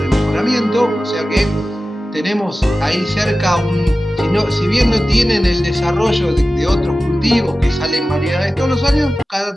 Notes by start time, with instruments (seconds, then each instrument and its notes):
Already playing: upright piano A#3 D#4 F#4 A#4, steel-string acoustic guitar D#4 F#4 A#4, lead electric guitar G#4
0.11 picked electric bass G#1, steel-string acoustic guitar G#2 D#3 G#3 C4 D#4 C5, upright piano G#2 D#3 C4 D#4 G#4 C5, analog synth pad G#3 C4 D#4, kick, snare, crash
1.36 picked electric bass G#1, steel-string acoustic guitar G#2 D#3 G#3 C4 D#4 C5, kick, snare, crash
2.62 picked electric bass G#1, upright piano G#2 D#3 C4 D#4 G#4 C5, lead electric guitar G#4, kick, crash
2.94 closed hi-hat
3.09 picked electric bass G#1, closed hi-hat
3.25 picked electric bass G#1, lead electric guitar C5, closed hi-hat
3.40 closed hi-hat
3.56 picked electric bass G#1, lead electric guitar A#4, closed hi-hat
3.72 closed hi-hat
3.87 picked electric bass G#1, kick, closed hi-hat
4.18 picked electric bass G#1, upright piano C4 D#4 G#4 A#4, lead electric guitar G#4, closed hi-hat
4.35 closed hi-hat
4.50 picked electric bass G#1, closed hi-hat
4.66 closed hi-hat
4.80 picked electric bass C#2, upright piano G#2 C#4 D#4 F4 G#4, lead electric guitar G#4, kick, closed hi-hat
4.97 closed hi-hat
5.12 lead electric guitar F4, kick, closed hi-hat
5.43 kick, closed hi-hat
5.59 picked electric bass C#2, closed hi-hat
5.74 picked electric bass C#2, lead electric guitar F4, closed hi-hat
6.06 picked electric bass C#2, lead electric guitar F4, closed hi-hat
6.22 closed hi-hat
6.37 picked electric bass C#2, kick, closed hi-hat
6.68 picked electric bass C#2, upright piano C#4 D#4 F4 G#4, kick, closed hi-hat
6.85 closed hi-hat
7.00 picked electric bass C#2, closed hi-hat
7.30 picked electric bass F#1, upright piano C#3 A#3 C#4 F#4 A#4, closed hi-hat
7.47 closed hi-hat
7.62 lead electric guitar F#4, kick, closed hi-hat
7.78 closed hi-hat
7.94 closed hi-hat
8.09 picked electric bass F#1, closed hi-hat
8.25 picked electric bass F#1, lead electric guitar C5, closed hi-hat
8.56 picked electric bass F#1, lead electric guitar A#4, closed hi-hat
8.73 closed hi-hat
8.88 picked electric bass F#1, kick, closed hi-hat
9.03 closed hi-hat
9.19 picked electric bass F#1, upright piano A#3 C#4 F#4 A#4, closed hi-hat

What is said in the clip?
de mejoramiento, o sea que tenemos ahí cerca un, si bien no tienen el desarrollo de, otros cultivos que salen variedades todos los años, cada